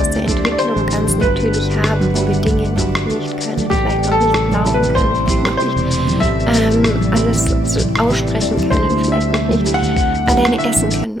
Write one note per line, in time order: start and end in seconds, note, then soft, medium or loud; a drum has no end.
0.00 0.55 D2 medium
0.00 3.67 D3 medium
0.00 11.04 G3 medium
0.00 0.24 A3 medium
0.00 1.19 A3 medium
0.00 1.19 C4 medium
0.00 0.24 D4 medium
0.00 0.24 E4 medium
0.00 0.25 G4 medium
0.00 1.19 G4 medium
0.00 0.25 C5 medium
0.00 0.50 D5 loud
0.15 shaker soft
0.26 1.17 A3 medium
0.26 1.18 D4 medium
0.26 1.18 E4 medium
0.26 1.19 G4 medium
0.26 kick medium
0.26 high conga medium
0.26 shaker medium
0.31 1.20 C5 loud
0.45 cross-stick medium
0.45 shaker soft
0.52 0.59 D5 medium
0.59 1.23 C5 medium
0.59 shaker soft
0.76 1.17 A1 medium
0.76 shaker soft
0.91 shaker medium
1.07 high conga medium
1.07 low conga medium
1.07 shaker soft
1.20 3.05 G1 medium
1.20 2.11 A3 medium
1.20 2.11 D4 medium
1.20 2.12 F#4 medium
1.20 2.13 G4 medium
1.20 2.42 B4 medium
1.20 8.68 D5 medium
1.20 3.69 F#5 medium
1.20 kick loud
1.20 shaker soft
1.24 2.13 B4 loud
1.40 shaker soft
1.54 shaker medium
1.71 shaker soft
1.84 cross-stick medium
1.84 shaker soft
2.01 high conga medium
2.01 shaker soft
2.15 2.74 A3 medium
2.15 2.74 D4 medium
2.15 2.75 F#4 medium
2.15 2.75 G4 medium
2.15 2.75 B4 medium
2.15 shaker medium
2.32 low conga medium
2.32 shaker soft
2.47 kick loud
2.47 shaker soft
2.65 shaker soft
2.76 3.67 A3 medium
2.76 3.68 D4 medium
2.76 3.68 F#4 medium
2.76 3.69 G4 medium
2.76 kick medium
2.76 high conga medium
2.76 shaker medium
2.80 3.69 B4 medium
2.95 cross-stick medium
2.95 shaker soft
3.10 low conga medium
3.10 shaker soft
3.27 shaker soft
3.41 shaker medium
3.57 high conga medium
3.57 low conga medium
3.57 shaker soft
3.70 5.55 A1 medium
3.70 8.68 C3 medium
3.70 4.61 A3 medium
3.70 11.04 A3 medium
3.70 4.62 C4 medium
3.70 8.68 E4 medium
3.70 4.14 G4 medium
3.70 4.63 G4 medium
3.70 kick loud
3.70 shaker soft
3.74 4.63 B4 loud
3.89 shaker soft
4.03 shaker medium
4.12 4.77 A4 loud
4.21 shaker soft
4.34 cross-stick medium
4.34 shaker soft
4.51 high conga medium
4.51 shaker soft
4.65 5.24 A3 medium
4.65 5.24 C4 medium
4.65 5.24 E4 medium
4.65 5.25 G4 medium
4.65 5.25 B4 medium
4.65 shaker medium
4.74 4.94 B4 medium
4.83 low conga medium
4.83 shaker soft
4.95 5.56 C5 medium
4.95 kick loud
4.95 shaker soft
5.15 shaker soft
5.26 6.17 A3 medium
5.26 6.18 C4 medium
5.26 6.18 E4 medium
5.26 6.19 G4 medium
5.26 kick loud
5.26 high conga medium
5.26 shaker medium
5.30 6.19 C5 medium
5.45 cross-stick medium
5.45 shaker soft
5.57 6.23 C5 loud
5.57 shaker soft
5.76 6.17 E1 medium
5.76 shaker soft
5.91 shaker medium
6.07 high conga medium
6.07 low conga medium
6.07 shaker soft
6.20 8.40 A1 medium
6.20 7.11 A3 medium
6.20 7.11 C4 medium
6.20 7.13 G4 medium
6.20 8.04 E5 loud
6.20 kick loud
6.20 shaker soft
6.24 7.13 B4 loud
6.40 shaker soft
6.54 shaker medium
6.71 shaker soft
6.84 cross-stick medium
6.84 shaker soft
7.01 high conga medium
7.01 shaker soft
7.15 7.74 A3 medium
7.15 7.74 C4 medium
7.15 7.75 E4 medium
7.15 7.75 G4 medium
7.15 7.75 B4 medium
7.15 shaker medium
7.33 low conga medium
7.33 shaker soft
7.47 kick loud
7.47 shaker soft
7.65 shaker soft
7.78 kick medium
7.78 high conga medium
7.78 shaker medium
7.95 cross-stick medium
7.95 shaker soft
8.08 8.37 A3 medium
8.08 8.37 C4 medium
8.08 8.37 E4 medium
8.08 8.38 G4 medium
8.08 8.38 B4 medium
8.08 low conga medium
8.08 shaker soft
8.27 shaker soft
8.40 8.66 E1 medium
8.40 8.68 A3 medium
8.40 8.68 C4 medium
8.40 8.69 E4 medium
8.40 8.69 G4 medium
8.40 8.69 D5 medium
8.40 shaker medium
8.57 high conga medium
8.57 low conga medium
8.57 shaker soft
8.70 10.55 D2 medium
8.70 11.04 D3 medium
8.70 9.61 A3 medium
8.70 11.04 C4 medium
8.70 9.62 D4 medium
8.70 9.62 E4 medium
8.70 11.04 G4 medium
8.70 9.63 G4 medium
8.70 9.14 C5 medium
8.70 kick loud
8.70 shaker soft
8.75 9.63 C5 loud
8.90 shaker soft
9.04 shaker medium
9.12 9.77 E5 medium
9.21 shaker soft
9.34 cross-stick medium
9.34 shaker soft
9.51 high conga medium
9.51 shaker soft
9.64 10.24 A3 medium
9.64 10.24 D4 medium
9.64 10.25 E4 medium
9.64 10.25 G4 medium
9.64 10.25 C5 medium
9.64 shaker medium
9.74 10.61 F#5 loud
9.82 low conga medium
9.82 shaker soft
9.97 kick loud
9.97 shaker soft
10.15 shaker soft
10.26 11.04 A3 medium
10.26 11.04 D4 medium
10.26 11.04 E4 medium
10.26 11.04 G4 medium
10.26 kick medium
10.26 high conga medium
10.26 shaker medium
10.30 11.04 C5 medium
10.45 cross-stick medium
10.45 shaker soft
10.58 11.04 E5 medium
10.58 shaker soft
10.76 11.04 A1 medium
10.76 shaker soft
10.91 shaker medium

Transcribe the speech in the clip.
aus der Entwicklung ganz natürlich haben, wo wir Dinge noch nicht können, vielleicht noch nicht laufen können, vielleicht noch nicht ähm, alles aussprechen können, vielleicht noch nicht alleine essen können